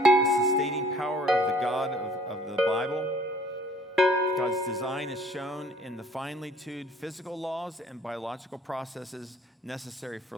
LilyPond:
\new Staff \with { instrumentName = "Handbells" } { \time 3/4 \key fis \major \tempo 4 = 43 << { gis''4 fis''4. r8 | <fis' cis'' ais''>2. | } \\ { fis'4 <ais' cis''>4 <ais' cis''>4 | r2. | } >> }